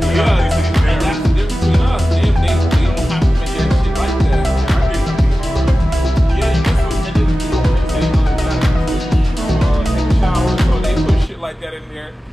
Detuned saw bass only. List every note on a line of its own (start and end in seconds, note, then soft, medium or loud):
0.02 0.33 E2 medium
0.39 0.70 E2 loud
0.76 0.93 E2 loud
1.00 1.09 B1 medium
1.25 1.34 E2 loud
1.62 1.93 E2 loud
1.99 2.30 E2 medium
2.36 2.67 E2 loud
2.73 2.90 E2 loud
2.97 3.06 B1 medium
3.22 3.31 C2 loud
3.59 3.90 C2 loud
3.95 4.27 C2 medium
4.32 4.64 C2 loud
4.69 4.87 C2 loud
4.94 5.03 G1 medium
5.19 5.27 C2 loud
5.56 5.87 C2 loud
5.92 6.24 C2 medium
6.29 6.60 C2 loud
6.66 6.84 C2 loud
6.91 7.00 G1 medium
7.15 7.24 B1 loud
7.52 7.83 B1 loud
7.89 8.20 B1 medium
8.26 8.57 B1 loud
8.63 8.80 B1 loud
8.88 8.96 F#1 medium
9.12 9.21 B1 loud
9.49 9.80 B1 loud
9.86 10.17 B1 medium
10.23 10.54 B1 medium
10.60 10.77 A1 medium
10.84 11.02 F#1 medium
11.09 11.18 E2 loud